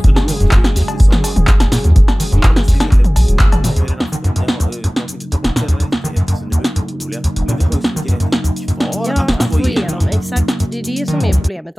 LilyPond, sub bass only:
\new Staff \with { instrumentName = "Sub bass" } { \clef bass \time 4/4 \key ees \minor \tempo 4 = 125 ees,,16 r8 ees,,16 ees,,16 r4. ees,,16 r8. ees,16 | ees,,16 r8 ees,,16 ees,,16 r4 r16 bes,,16 ees,,16 r4 | r1 | r1 |
r1 | r1 | }